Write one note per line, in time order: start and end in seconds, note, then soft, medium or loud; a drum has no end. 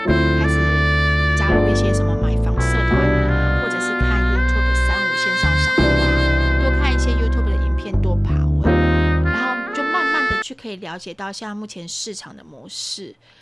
0.05 1.52 D2 loud
0.05 1.46 F3 medium
0.05 1.47 A3 soft
0.05 1.47 C4 medium
0.05 1.48 E4 medium
0.05 0.46 C5 loud
0.44 2.33 D5 loud
1.48 2.14 G1 medium
1.48 2.89 F3 medium
1.48 2.90 A3 medium
1.48 2.90 B3 medium
1.48 2.91 D4 medium
2.21 2.53 A1 medium
2.57 2.89 B1 medium
2.57 3.30 E4 medium
2.90 3.56 C2 loud
2.90 5.73 B2 medium
2.90 5.74 G3 medium
2.90 3.02 C#4 soft
3.00 5.78 D4 medium
3.29 4.38 F4 medium
4.00 4.90 B1 medium
4.36 7.93 C5 loud
5.43 5.63 D2 medium
5.78 7.76 C2 loud
5.78 8.61 B2 medium
5.78 8.60 E3 medium
5.78 8.60 G3 medium
5.78 8.62 D4 medium
7.94 8.25 G1 loud
8.29 8.61 D2 medium
8.64 9.28 D#2 loud
8.64 10.42 G3 medium
8.64 10.42 A#3 medium
8.64 10.42 C4 medium
8.64 9.19 D#4 medium
8.64 10.42 F4 medium
9.25 9.69 F4 medium
9.67 9.74 G#4 medium
9.73 10.42 A4 loud
10.30 muted fingered electric bass stroke soft